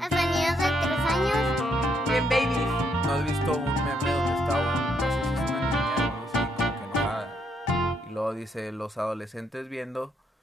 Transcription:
0.11 fingered electric bass F1, clean electric guitar D4 C5, tenor saxophone F4, transistor combo organ E5 F5 A5, cajon bass, maracas
0.25 maracas
0.35 clean electric guitar C4, cajon slap, low agogo, maracas
0.48 fingered electric bass F1, maracas
0.59 clean electric guitar D4 G4, cajon bass, cajon slap, low agogo, maracas
0.64 tenor saxophone D4
0.74 clean electric guitar F4
0.84 clean electric guitar C4 A4, cajon bass, high conga, low conga, maracas
0.97 fingered electric bass C2, clean electric guitar A#4
1.08 fingered electric bass C2, tenor saxophone C4, clean electric guitar E4, transistor combo organ C5 E5 A#5, cajon bass, cajon slap, low agogo, maracas
1.22 maracas
1.33 fingered electric bass C2, clean electric guitar D4 G4, maracas
1.46 cajon slap, high conga, low agogo
1.57 tenor saxophone A#3, clean electric guitar C4, cajon bass, maracas
1.71 fingered electric bass C2, clean electric guitar A#4, high conga
1.82 clean electric guitar D4 C5, cajon slap, low conga, low agogo, maracas
1.95 maracas
2.05 fingered electric bass A#1, tenor saxophone A3, clean electric guitar D4 A#4, transistor combo organ D5 A5, cajon bass, maracas
2.20 maracas
2.30 tenor saxophone A#3, clean electric guitar C4 A4, cajon slap, low agogo, maracas
2.43 fingered electric bass A#1, maracas
2.54 clean electric guitar D4 G4, cajon bass, cajon slap, low agogo, maracas
2.70 clean electric guitar F4
2.79 clean electric guitar C4 A4, cajon bass, high conga, low conga, maracas
2.93 fingered electric bass F2, clean electric guitar A#4
3.03 fingered electric bass G1, clean electric guitar E4, transistor combo organ F5 G5, cajon bass, cajon slap, low agogo, maracas
3.17 maracas
3.28 fingered electric bass G1, clean electric guitar D4 G4, cajon slap, maracas
3.41 cajon slap, high conga, low agogo
3.51 clean electric guitar C4, cajon bass, maracas
3.66 fingered electric bass C2, clean electric guitar A#4, high conga
3.76 clean electric guitar D4 C5, cajon slap, low conga, low agogo, maracas
3.90 maracas
3.99 fingered electric bass F1, clean electric guitar D4, transistor combo organ E5 A5, cajon bass, maracas
4.04 tenor saxophone F4, clean electric guitar C5
4.14 maracas
4.25 clean electric guitar C4, muted clean electric guitar stroke, cajon slap, low agogo, maracas
4.38 fingered electric bass F1, maracas
4.49 clean electric guitar D4 G4, cajon bass, cajon slap, low agogo, maracas
4.54 tenor saxophone D4
4.66 clean electric guitar F4
4.74 clean electric guitar C4 A4, cajon bass, high conga, low conga, maracas
4.88 fingered electric bass A#1
4.99 fingered electric bass C2, tenor saxophone C4, clean electric guitar E4, transistor combo organ C5 A#5, cajon bass, cajon slap, low agogo, maracas
5.13 maracas
5.22 fingered electric bass C2, clean electric guitar D4, maracas
5.26 muted clean electric guitar stroke
5.36 tenor saxophone E4, cajon slap, high conga, low agogo
5.47 clean electric guitar C4, cajon bass, maracas
5.62 fingered electric bass C2, clean electric guitar A#4, high conga
5.71 clean electric guitar D4 C5, tenor saxophone D4, cajon slap, low conga, low agogo, maracas
5.86 maracas
5.95 fingered electric bass A#1, clean electric guitar A#3 D4 F4 A4 A#4, transistor combo organ A#4 D5 A5, cajon bass, cajon slap, low conga, low agogo, maracas
5.99 tenor saxophone D4
6.34 fingered electric bass A#1, clean electric guitar A#3 D4 F4 A4 A#4, tenor saxophone D4, cajon bass, cajon slap, low conga, low agogo, maracas
6.58 fingered electric bass A#1, clean electric guitar A#3 D4 F4 A4 A#4, tenor saxophone D4, cajon bass, cajon slap, low conga, low agogo, maracas
6.94 fingered electric bass G1, clean electric guitar D4 F4 G4 A#4, tenor saxophone D4, transistor combo organ F5 G5, cajon bass, cajon slap, low conga, low agogo, maracas
7.67 fingered electric bass F1, clean electric guitar F3 F4, tenor saxophone F4, transistor combo organ A4 E5 F5, cajon bass, high conga, low agogo, maracas

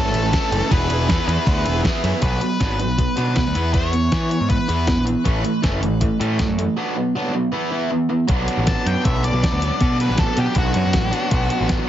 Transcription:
Already playing: picked electric bass G#1, distorted electric guitar E3 A3 C#4 A4, lead electric guitar A4
0.06 snare
0.14 picked electric bass A1, ride
0.31 distorted electric guitar E3 A3 C#4 A4, kick, snare, ride
0.50 picked electric bass F#1, distorted electric guitar A3 C#4 A4, ride
0.69 picked electric bass E1, distorted electric guitar E3 B3 E4 G#4, lead electric guitar B4, kick, ride
0.88 picked electric bass E1, distorted electric guitar B3 E4 G#4, ride
1.07 picked electric bass E2, distorted electric guitar E3 B3 E4 G#4, kick, snare, ride
1.26 picked electric bass E2, distorted electric guitar B3 E4 G#4, ride
1.46 picked electric bass D2, kick, ride
1.65 picked electric bass E1, ride
1.84 distorted electric guitar E3 B3 E4 G#4, kick, snare, ride
2.03 picked electric bass F#2, distorted electric guitar B3 E4 G#4, ride
2.22 picked electric bass B1, distorted electric guitar F#3 B3 D4, lead electric guitar B4, kick, closed hi-hat
2.41 distorted electric guitar F#3 B3, closed hi-hat
2.60 picked electric bass G#1, distorted electric guitar F#3 B3 D4, kick, snare, closed hi-hat
2.80 distorted electric guitar F#3 B3, closed hi-hat
2.89 picked electric bass B1
2.98 distorted electric guitar F#3 B3, kick, closed hi-hat
3.16 picked electric bass B2, distorted electric guitar F#3 B3 D4, closed hi-hat
3.35 distorted electric guitar F#3 B3, lead electric guitar B4, kick, snare, closed hi-hat
3.47 picked electric bass D2
3.55 picked electric bass E2, distorted electric guitar E3 B3 E4, closed hi-hat
3.73 distorted electric guitar E3 B3 E4, lead electric guitar C#5, kick, closed hi-hat
3.92 distorted electric guitar E3 B3, closed hi-hat
4.11 distorted electric guitar E3 B3 E4, picked electric bass E3, kick, snare, closed hi-hat
4.30 distorted electric guitar E3 B3, closed hi-hat
4.41 picked electric bass G#2
4.49 distorted electric guitar E3 B3, lead electric guitar B4, kick, closed hi-hat
4.68 picked electric bass E2, distorted electric guitar E3 B3 E4, closed hi-hat
4.87 distorted electric guitar E3 B3, kick, snare, closed hi-hat
4.97 picked electric bass A#1
5.05 distorted electric guitar E3 B3, closed hi-hat
5.24 picked electric bass A1, distorted electric guitar E3 A3 C#4, kick, closed hi-hat
5.44 distorted electric guitar E3 A3, closed hi-hat
5.62 picked electric bass F#1, distorted electric guitar E3 A3 C#4, kick, snare, closed hi-hat
5.81 distorted electric guitar E3 A3, closed hi-hat
5.91 picked electric bass A1
6.01 distorted electric guitar E3 A3, kick, closed hi-hat
6.20 picked electric bass A2, distorted electric guitar E3 A3 C#4, closed hi-hat
6.39 distorted electric guitar E3 A3, kick, snare, closed hi-hat
6.48 picked electric bass F#2
6.58 distorted electric guitar E3 A3, closed hi-hat
6.77 distorted electric guitar F#3 B3 D4
6.97 distorted electric guitar F#3 B3
7.15 distorted electric guitar F#3 B3 D4
7.34 distorted electric guitar F#3 B3
7.52 distorted electric guitar E3 B3 E4
7.71 distorted electric guitar E3 B3 E4
7.91 distorted electric guitar E3 B3
8.09 distorted electric guitar E3 B3
8.28 picked electric bass B1, distorted electric guitar F#3 B3 D4, kick, closed hi-hat
8.48 closed hi-hat
8.57 picked electric bass A1
8.67 lead electric guitar A5, kick, snare, closed hi-hat
8.86 picked electric bass F#2, lead electric guitar G5, closed hi-hat
9.04 picked electric bass B1, lead electric guitar E5, kick, closed hi-hat
9.24 lead electric guitar D5, closed hi-hat
9.33 picked electric bass B1
9.43 kick, snare, closed hi-hat
9.52 picked electric bass D2
9.60 distorted electric guitar F#3 B3 D4, closed hi-hat
9.78 picked electric bass B2, distorted electric guitar F#3 B3 D4, kick, closed hi-hat
10.00 lead electric guitar B4, closed hi-hat
10.09 picked electric bass A1
10.18 lead electric guitar A4, kick, snare, closed hi-hat
10.37 picked electric bass B2, lead electric guitar G4, closed hi-hat
10.55 picked electric bass B1, lead electric guitar F#4, kick, closed hi-hat
10.74 picked electric bass F#2, closed hi-hat
10.86 picked electric bass F#2
10.93 picked electric bass A1, kick, snare, closed hi-hat
11.11 distorted electric guitar F#3 B3 D4, closed hi-hat
11.31 picked electric bass B1, distorted electric guitar F#3 B3 D4, kick, closed hi-hat
11.50 closed hi-hat
11.60 picked electric bass A1
11.69 kick, snare, closed hi-hat
11.80 snare

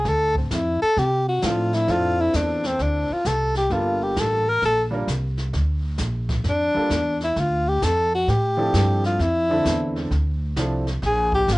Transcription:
0.05 upright bass D2, tenor saxophone A4, brush sweep, kick, snare
0.35 tenor saxophone C4, kick
0.51 upright bass F2, tenor saxophone E4, kick, snare, hi-hat pedal
0.82 tenor saxophone A4, muted upright bass stroke
0.97 upright bass C3, tenor saxophone G4, brush sweep, kick, snare
1.29 tenor saxophone F#4
1.42 upright bass A2, grand piano F3 C4 D4 E4 A4, tenor saxophone F4, kick, snare, hi-hat pedal
1.73 tenor saxophone E4, snare
1.88 upright bass F2, grand piano C4 D4 E4 F4 A4, tenor saxophone F4, brush sweep, kick, snare
2.21 tenor saxophone E4
2.33 upright bass E2, tenor saxophone D4, kick, snare, hi-hat pedal
2.63 tenor saxophone C4, snare
2.79 upright bass D2, tenor saxophone D4, brush sweep, kick, snare
3.10 tenor saxophone F4, muted upright bass stroke
3.25 upright bass C2, tenor saxophone A4, kick, snare, hi-hat pedal
3.55 tenor saxophone G4, snare
3.70 upright bass G1, grand piano G3 A#3 D4 F4 A4, tenor saxophone F4, brush sweep, kick, snare
4.03 tenor saxophone G4
4.16 upright bass A1, tenor saxophone A4, kick, snare, hi-hat pedal
4.49 tenor saxophone A#4
4.62 upright bass A#1, tenor saxophone A4, brush sweep, kick, snare
4.91 grand piano G3 A#3 D4 F4 A#4
5.08 upright bass C2, kick, snare, hi-hat pedal
5.37 snare
5.53 upright bass D2, brush sweep, kick, snare
5.98 upright bass A#1, kick, snare, hi-hat pedal
6.29 kick, snare
6.44 upright bass F2, brush sweep, kick, snare
6.50 tenor saxophone D4
6.75 grand piano G3 A#3 D4 F4 A4, muted upright bass stroke
6.90 upright bass E2, kick, snare, hi-hat pedal
7.21 snare
7.25 tenor saxophone E4
7.36 upright bass D2, brush sweep, kick, snare
7.40 tenor saxophone F4
7.68 tenor saxophone G4
7.82 upright bass F2, tenor saxophone A4, kick, snare, hi-hat pedal
8.15 tenor saxophone F#4
8.28 upright bass A2, tenor saxophone G4, brush sweep, kick, snare
8.57 grand piano F3 C4 D4 E4 A4
8.74 upright bass G2, kick, snare, hi-hat pedal
9.04 tenor saxophone F4, snare
9.19 upright bass F2, tenor saxophone E4, brush sweep, kick, snare
9.50 grand piano D3 C4 D4 E4 A4
9.65 upright bass E2, kick, snare, hi-hat pedal
9.96 snare
10.11 upright bass D2, brush sweep, kick, snare
10.56 upright bass C2, grand piano F3 C4 D4 E4 A4, kick, snare, hi-hat pedal
10.87 snare
11.02 upright bass A#1, brush sweep, kick, snare
11.06 tenor saxophone G#4
11.32 tenor saxophone G4, kick
11.48 upright bass G#1, kick, snare, hi-hat pedal
11.53 tenor saxophone F4

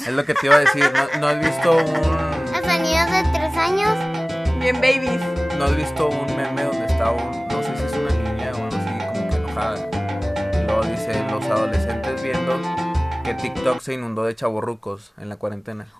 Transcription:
0.53 flute C5
1.14 flute E5
1.42 nylon-string guitar C3 G3 B3 E4, pandeiro, maracas, surdo
1.59 pandeiro, tamborim, maracas
1.72 nylon-string guitar G3 B3 E4, flute D5, pandeiro, tamborim
1.86 nylon-string guitar C4, pandeiro, maracas
1.91 flute D5 E5
2.03 nylon-string guitar G2 C3 G3 B3 E4, pandeiro, maracas, surdo
2.08 flute C5 D5
2.19 pandeiro, tamborim, maracas
2.32 nylon-string guitar G3 B3 E4, flute C5, pandeiro, tamborim
2.47 pandeiro, maracas
2.63 nylon-string guitar F3 C4 E4 A4, pandeiro, tamborim, maracas, surdo
2.79 nylon-string guitar C4 E4 A4, pandeiro, tamborim, maracas
2.92 flute A5, pandeiro, surdo
3.07 nylon-string guitar F3 C4 E4 A4, pandeiro, tamborim, maracas
3.24 nylon-string guitar C3, pandeiro, maracas, surdo
3.40 pandeiro, tamborim, maracas
3.54 nylon-string guitar C4 E4 A4, flute G5, pandeiro, tamborim, maracas
3.67 nylon-string guitar F3, pandeiro, maracas
3.85 nylon-string guitar E3 C4 G4 B4, pandeiro, maracas, surdo
4.01 pandeiro, tamborim, maracas
4.14 flute E5, pandeiro, tamborim
4.29 nylon-string guitar E3 C4 G4 B4, pandeiro, maracas
4.45 nylon-string guitar C3 E3, pandeiro, maracas, surdo
4.61 nylon-string guitar C4 G4 B4, pandeiro, tamborim, maracas
4.75 flute D5, pandeiro, tamborim, maracas
4.89 flute C5, pandeiro, maracas
5.07 nylon-string guitar F3 C4 E4 A4, pandeiro, tamborim, maracas, surdo
5.22 nylon-string guitar C4 E4 A4, pandeiro, tamborim, maracas
5.36 flute C5, pandeiro, maracas, surdo
5.50 nylon-string guitar F3, pandeiro, tamborim, maracas
5.67 nylon-string guitar C3 C4 E4 A4, pandeiro, maracas, surdo
5.83 pandeiro, tamborim, maracas
5.96 nylon-string guitar C4 E4 A4, flute E5, pandeiro, tamborim
6.11 nylon-string guitar C3, pandeiro, maracas
6.28 nylon-string guitar C3 G3 B3 E4, pandeiro, maracas, surdo
6.45 pandeiro, tamborim, maracas
6.57 flute E5, pandeiro, tamborim, maracas
6.72 nylon-string guitar G3 B3 C4 E4, pandeiro, maracas
6.89 nylon-string guitar G2 C3, pandeiro, maracas, surdo
7.04 nylon-string guitar G3 B3 E4, pandeiro, tamborim, maracas
7.18 flute F5, pandeiro, tamborim
7.33 pandeiro, maracas
7.50 nylon-string guitar D3 A3 C4 F4, pandeiro, tamborim, maracas, surdo
7.65 nylon-string guitar A3 C4 F4, pandeiro, tamborim, maracas
7.78 flute C5, pandeiro, surdo
7.93 nylon-string guitar D3, pandeiro, tamborim, maracas
8.09 nylon-string guitar A2 A3 C4 F4, pandeiro, maracas, surdo
8.26 pandeiro, tamborim, maracas
8.39 nylon-string guitar A3 C4 F4, flute E5, pandeiro, tamborim
8.53 nylon-string guitar A2, flute F5, pandeiro, maracas
8.70 nylon-string guitar G2 F3 B3 D4, flute G5, pandeiro, maracas, surdo
8.87 pandeiro, tamborim, maracas
9.00 flute E5, pandeiro, tamborim
9.14 nylon-string guitar F3 G3 B3 D4, pandeiro, maracas
9.31 nylon-string guitar D3, pandeiro, maracas, surdo
9.48 nylon-string guitar F3 B3 D4, pandeiro, tamborim, maracas
9.61 flute D5, pandeiro, tamborim
9.75 flute E5, pandeiro, maracas
9.92 nylon-string guitar G2, flute F5, pandeiro, tamborim, maracas, surdo
10.09 nylon-string guitar F3 B3 D4, pandeiro, tamborim, maracas
10.22 flute D5, pandeiro, maracas, surdo
10.36 nylon-string guitar G2, pandeiro, tamborim, maracas
10.53 nylon-string guitar D3 F3 B3 D4, pandeiro, maracas, surdo
10.68 nylon-string guitar F3, pandeiro, tamborim, maracas
10.82 nylon-string guitar E3 F3 B3 D4, flute E5, pandeiro, tamborim, maracas
10.96 nylon-string guitar D3, pandeiro, maracas
11.13 nylon-string guitar C3 G3 A3 E4, pandeiro, maracas, surdo
11.29 pandeiro, tamborim, maracas
11.42 flute D5, pandeiro, tamborim
11.56 nylon-string guitar G3 A3 C4 E4, pandeiro, maracas
11.73 nylon-string guitar G2 G3, pandeiro, maracas, surdo
11.89 nylon-string guitar G3 A3 E4, pandeiro, tamborim, maracas
12.03 flute C5, pandeiro, tamborim
12.17 pandeiro, maracas
12.34 nylon-string guitar F3 C4 E4 A4, pandeiro, tamborim, maracas, surdo
12.51 nylon-string guitar C4 E4 A4, pandeiro, tamborim, maracas
12.64 flute A5, pandeiro, maracas
12.77 nylon-string guitar F3, pandeiro, tamborim, maracas
12.94 nylon-string guitar C3 C4 E4 A4, pandeiro, maracas, surdo
13.11 pandeiro, tamborim, maracas
13.24 nylon-string guitar C4 E4 A4, flute G5, pandeiro, tamborim
13.38 nylon-string guitar C3, pandeiro, maracas
13.55 nylon-string guitar E3 C4 G4 B4, pandeiro, maracas, surdo
13.72 pandeiro, tamborim, maracas

